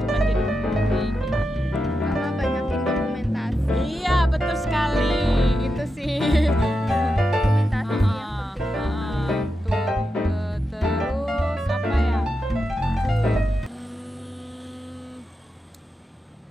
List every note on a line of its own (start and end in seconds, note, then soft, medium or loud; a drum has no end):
0.00 0.15 A1 medium
0.00 0.30 G3 medium
0.00 0.31 A3 medium
0.00 0.31 C4 medium
0.00 0.31 D#4 medium
0.08 0.18 D5 loud
0.16 0.44 G1 medium
0.21 0.60 D#5 loud
0.34 0.44 G#3 medium
0.34 0.44 A3 medium
0.34 0.45 C4 medium
0.34 0.45 F#4 medium
0.45 0.72 F#1 medium
0.45 0.73 D5 medium
0.63 0.88 G#3 medium
0.63 0.88 A3 medium
0.63 0.89 C4 medium
0.63 0.89 D#4 medium
0.72 1.00 G#1 loud
0.72 1.16 D#5 medium
0.90 1.00 G#3 medium
0.90 1.00 A3 medium
0.90 1.00 C4 medium
0.90 1.01 F#4 medium
1.00 1.27 F#1 medium
1.15 1.17 B4 medium
1.21 1.30 C5 medium
1.27 1.36 A1 loud
1.32 1.46 F#1 medium
1.32 1.72 D5 medium
1.47 1.55 D#1 medium
1.56 1.83 C2 medium
1.72 1.99 G3 medium
1.72 1.99 A#3 medium
1.72 2.00 D4 medium
1.72 2.00 E4 medium
1.84 2.11 E2 medium
2.00 2.11 G3 medium
2.00 2.11 A#3 medium
2.00 2.12 D4 medium
2.00 2.12 E4 medium
2.12 2.39 G2 medium
2.12 2.40 G4 medium
2.12 2.40 A#4 medium
2.12 2.40 D5 medium
2.16 2.40 D4 medium
2.41 2.67 D2 medium
2.41 2.68 C4 medium
2.41 2.68 E4 medium
2.41 2.69 G4 medium
2.41 2.68 C5 medium
2.68 2.95 E2 medium
2.68 2.84 B3 medium
2.68 2.85 G4 medium
2.68 2.85 B4 medium
2.72 2.86 E4 medium
2.86 2.96 G3 medium
2.86 2.96 B3 medium
2.86 3.12 D4 medium
2.86 2.97 E4 medium
2.86 3.12 G4 medium
2.86 3.12 B4 medium
2.86 3.12 D5 medium
2.96 3.23 D2 loud
3.24 3.51 A2 medium
3.52 3.79 C#2 loud
3.68 3.79 F3 medium
3.68 3.79 A3 medium
3.68 3.79 C4 medium
3.68 3.79 E4 medium
3.79 3.95 D2 medium
3.97 muted upright bass stroke soft
4.07 4.35 C2 loud
4.07 4.23 F3 medium
4.07 4.24 A3 medium
4.07 4.24 C4 medium
4.07 4.24 E4 medium
4.36 4.63 B1 medium
4.40 4.64 F4 medium
4.40 4.65 C5 medium
4.40 4.65 D5 medium
4.40 4.65 F5 medium
4.64 4.91 A1 loud
4.64 4.92 E4 medium
4.64 4.92 E5 medium
4.92 5.19 G1 medium
4.92 5.07 F3 medium
4.92 5.07 A3 medium
4.92 5.07 B3 medium
4.92 5.08 D4 medium
4.92 5.09 D5 medium
4.96 5.10 A4 medium
4.96 5.09 B4 medium
5.10 5.36 F4 medium
5.10 5.36 B4 medium
5.10 5.36 D5 medium
5.10 5.36 F5 loud
5.20 5.47 F1 loud
5.37 5.74 F3 medium
5.37 5.74 A3 medium
5.37 5.74 B3 medium
5.37 5.74 E4 medium
5.47 5.75 A1 medium
5.76 5.91 B1 medium
5.92 muted upright bass stroke soft
6.03 6.31 C2 medium
6.20 6.31 E3 medium
6.20 6.31 G3 medium
6.20 6.31 A#3 medium
6.20 6.31 D4 loud
6.31 6.58 D2 loud
6.47 6.58 E3 medium
6.47 6.59 G3 medium
6.47 6.59 A#3 medium
6.47 6.59 E4 medium
6.59 6.87 A2 medium
6.59 6.87 A4 medium
6.59 6.87 C#5 medium
6.59 6.87 E5 medium
6.59 6.87 A5 medium
6.87 7.15 E2 loud
6.87 7.15 G4 medium
6.87 7.15 C#5 medium
6.87 7.15 E5 medium
6.87 7.15 G5 loud
7.16 7.43 G2 medium
7.16 7.33 F4 medium
7.16 7.33 B4 medium
7.16 7.32 D5 medium
7.16 7.32 F5 medium
7.33 7.59 A4 medium
7.33 7.59 D5 medium
7.33 7.59 F5 medium
7.33 7.59 A5 loud
7.43 7.71 G#2 loud
7.72 7.99 A2 medium
7.89 7.99 F3 medium
7.89 8.00 A3 medium
7.89 8.00 B3 medium
7.89 8.00 D4 medium
8.00 8.15 G2 loud
8.16 muted upright bass stroke soft
8.29 8.44 C2 medium
8.45 muted upright bass stroke soft
8.56 8.83 A#1 medium
8.56 8.74 E4 medium
8.56 8.73 A#4 medium
8.56 8.74 C5 medium
8.56 8.74 E5 medium
8.74 8.84 D4 medium
8.74 8.85 G4 medium
8.74 8.85 A#4 medium
8.74 8.85 D5 medium
8.84 9.11 D2 medium
8.84 9.26 E3 soft
8.84 9.26 G3 soft
8.84 9.26 A#3 soft
8.84 9.26 D4 medium
9.12 9.39 C2 medium
9.28 9.39 G3 medium
9.28 9.39 A3 medium
9.28 9.39 C4 medium
9.28 9.39 D#4 medium
9.41 9.67 F2 medium
9.68 9.95 G2 medium
9.68 9.86 A5 medium
9.72 9.87 A4 medium
9.72 9.86 D#5 medium
9.72 9.86 F5 medium
9.87 9.98 G4 medium
9.87 9.97 C5 medium
9.87 9.98 D#5 medium
9.87 9.97 G5 medium
9.96 10.24 A2 medium
10.15 10.24 G3 medium
10.15 10.25 A3 medium
10.15 10.25 C4 medium
10.15 10.25 D#4 medium
10.25 10.52 F2 medium
10.53 10.68 C2 medium
10.70 muted upright bass stroke soft
10.81 11.08 E2 loud
10.81 10.96 G3 medium
10.81 10.96 A#3 medium
10.81 10.97 D4 medium
10.81 10.97 E4 medium
10.81 10.99 A5 medium
10.85 10.99 A4 medium
11.00 11.06 G4 medium
11.00 11.07 D5 medium
11.00 11.06 E5 medium
11.00 11.06 G5 medium
11.09 11.36 D2 medium
11.28 11.38 F5 medium
11.38 11.65 E2 loud
11.38 11.55 E5 medium
11.57 11.67 C#5 medium
11.66 11.93 G2 medium
11.66 11.83 D5 medium
11.83 12.20 A3 medium
11.83 12.20 A#3 medium
11.83 12.20 D4 medium
11.83 12.20 F4 medium
11.83 11.95 E5 medium
11.93 12.21 D2 medium
11.93 12.11 F5 medium
12.12 12.22 G5 medium
12.22 12.49 C2 medium
12.22 12.40 A5 medium
12.42 12.51 C5 medium
12.50 12.59 A#1 loud
12.55 12.68 G1 medium
12.55 12.69 E5 medium
12.68 12.77 E1 medium
12.68 12.79 G5 medium
12.77 13.04 F1 medium
12.77 12.79 G#5 medium
12.82 12.96 A5 loud
12.97 13.07 G5 loud
13.05 13.33 A1 loud
13.09 13.23 F5 medium
13.23 13.33 G3 medium
13.23 13.34 A3 medium
13.23 13.34 C4 medium
13.23 13.34 D#4 medium
13.23 13.34 E5 medium
13.33 13.61 G1 medium
13.33 13.66 D#5 medium
13.63 13.66 F1 loud